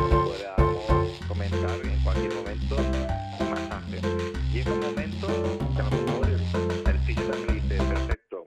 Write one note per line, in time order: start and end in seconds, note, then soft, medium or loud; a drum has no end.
0.10 0.23 F2 loud
0.10 0.21 F4 loud
0.10 0.21 A4 loud
0.10 0.21 C5 loud
0.10 0.22 C6 loud
0.10 bombo low loud
0.10 low conga medium
0.10 high timbale loud
0.10 long guiro loud
0.58 0.70 F2 loud
0.58 0.68 F4 loud
0.58 0.68 A4 loud
0.58 0.68 C5 loud
0.58 0.69 C6 loud
0.58 bombo low loud
0.58 low conga loud
0.58 high timbale loud
0.58 long guiro loud
0.88 1.01 F2 loud
0.88 0.99 F4 loud
0.88 0.99 A4 loud
0.88 0.99 C5 loud
0.88 1.00 C6 loud
0.88 bombo low medium
0.88 low conga loud
0.88 high timbale loud
0.88 long guiro loud
1.20 1.71 F2 medium
1.20 high timbale medium
1.20 long guiro medium
1.36 high conga medium
1.51 1.74 F4 medium
1.51 1.74 A4 medium
1.51 1.74 C5 medium
1.51 high conga medium
1.51 high timbale medium
1.51 short guiro medium
1.68 high timbale medium
1.68 short guiro medium
1.83 2.08 C2 loud
1.83 high timbale medium
1.83 long guiro medium
2.14 2.40 A2 medium
2.14 2.36 F4 medium
2.14 2.37 A4 medium
2.14 2.37 C5 medium
2.14 high conga medium
2.14 high timbale medium
2.14 short guiro medium
2.31 high timbale medium
2.31 short guiro medium
2.46 2.96 C2 medium
2.46 high timbale medium
2.46 long guiro medium
2.62 high conga medium
2.77 2.99 E4 medium
2.77 3.00 G4 medium
2.77 3.00 C5 medium
2.77 high conga medium
2.77 high timbale medium
2.77 short guiro medium
2.93 3.01 D5 medium
2.93 high timbale medium
2.93 short guiro medium
3.01 3.08 E5 medium
3.09 3.34 G2 loud
3.09 3.31 G5 medium
3.09 high timbale medium
3.09 long guiro medium
3.33 3.40 F5 medium
3.39 3.65 E2 medium
3.39 3.62 E4 medium
3.39 3.62 G4 medium
3.39 3.62 C5 medium
3.39 3.69 G5 medium
3.39 high conga medium
3.39 high timbale medium
3.39 short guiro medium
3.56 high timbale medium
3.56 short guiro medium
3.71 4.22 F2 medium
3.71 high timbale medium
3.71 long guiro medium
3.87 high conga medium
4.03 4.25 F4 medium
4.03 4.25 A4 medium
4.03 4.25 C5 medium
4.03 high conga medium
4.03 high timbale medium
4.03 short guiro medium
4.19 high timbale medium
4.19 short guiro medium
4.34 4.59 C2 loud
4.34 high timbale medium
4.34 long guiro medium
4.66 4.91 A2 medium
4.66 4.88 F4 medium
4.66 4.88 A4 medium
4.66 4.88 C5 medium
4.66 high conga medium
4.66 high timbale medium
4.66 short guiro medium
4.82 high timbale medium
4.82 short guiro medium
4.97 5.48 F2 medium
4.97 high conga medium
4.97 high timbale medium
4.97 long guiro medium
5.13 high conga medium
5.28 5.50 F4 medium
5.28 5.50 A4 medium
5.28 5.51 D5 medium
5.28 high conga medium
5.28 high timbale medium
5.28 short guiro medium
5.44 high conga medium
5.44 high timbale medium
5.44 short guiro medium
5.60 5.85 C2 loud
5.60 low conga medium
5.60 low timbale medium
5.60 long guiro medium
5.76 low timbale medium
5.91 6.17 A2 medium
5.91 6.13 F4 medium
5.91 6.13 A4 medium
5.91 6.14 C5 medium
5.91 low conga medium
5.91 low timbale medium
5.91 short guiro medium
6.07 low conga medium
6.07 low timbale loud
6.07 short guiro medium
6.23 6.73 F2 medium
6.23 bombo low medium
6.23 bombo rim medium
6.23 high timbale medium
6.23 long guiro medium
6.53 6.76 F4 medium
6.53 6.76 A4 medium
6.53 6.76 C5 medium
6.53 bombo rim medium
6.53 high conga medium
6.53 high timbale medium
6.53 short guiro medium
6.70 bombo rim medium
6.70 high timbale medium
6.70 short guiro medium
6.86 7.11 C2 loud
6.86 bombo low medium
6.86 bombo rim medium
6.86 high timbale medium
6.86 long guiro medium
7.16 7.42 A2 medium
7.16 7.39 F4 medium
7.16 7.39 A4 medium
7.16 7.39 C5 medium
7.16 bombo rim medium
7.16 high conga medium
7.16 high timbale medium
7.16 short guiro medium
7.33 bombo rim medium
7.33 high timbale medium
7.33 short guiro medium
7.48 7.99 C2 medium
7.48 bombo low medium
7.48 bombo rim medium
7.48 high timbale medium
7.48 long guiro medium
7.64 high conga medium
7.79 8.01 E4 medium
7.79 8.02 G4 medium
7.79 8.02 C5 medium
7.79 bombo rim medium
7.79 high conga medium
7.79 high timbale medium
7.79 short guiro medium
7.95 bombo rim medium
7.95 high timbale medium
7.95 short guiro medium
8.11 8.15 G2 loud
8.11 bombo low medium
8.11 bombo rim medium
8.11 high timbale medium
8.11 long guiro medium